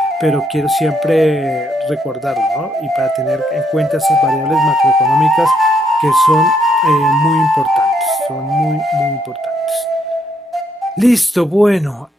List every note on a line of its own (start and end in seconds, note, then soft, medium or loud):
0.00 0.12 G5 medium
0.11 0.27 F5 medium
0.25 0.38 E5 medium
0.38 0.44 F5 medium
0.64 0.80 G5 medium
0.78 0.93 F5 medium
0.91 1.17 D5 medium
1.17 1.23 E5 medium
1.42 1.68 F5 medium
1.69 1.95 D5 medium
1.96 2.02 E5 medium
2.22 2.38 F5 medium
2.37 2.48 G5 medium
2.49 2.55 F5 medium
2.73 2.79 E5 medium
2.86 3.01 F5 medium
2.99 3.25 E5 medium
3.25 3.38 D5 medium
3.39 3.52 C5 medium
3.51 3.76 D5 medium
3.76 3.89 E5 medium
3.89 3.95 D5 medium
4.02 4.27 G5 loud
4.28 4.34 A5 medium
4.53 4.81 A#5 loud
4.80 5.07 G5 loud
5.05 5.32 A5 loud
5.31 5.47 A#5 loud
5.46 5.57 C6 loud
5.57 5.83 A5 loud
5.84 6.10 A#5 loud
6.08 6.35 C6 loud
6.34 6.59 A5 loud
6.60 6.87 A#5 loud
6.86 6.99 C6 loud
7.01 7.14 A5 loud
7.13 7.41 A#5 loud
7.39 7.65 A5 loud
7.66 7.94 G5 medium
7.93 8.06 F5 medium
8.08 8.14 E5 medium
8.20 8.27 D5 medium
8.48 8.65 G5 medium
8.64 8.76 F5 medium
8.76 9.15 F5 medium
9.36 10.20 E5 medium
10.53 10.59 F5 medium
10.81 10.88 G5 medium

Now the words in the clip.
pero quiero siempre recordarlo, ¿no? Y para tener en cuenta esas variables macroeconómicas que son eh, muy importantes, son muy, muy importantes. Listo, bueno.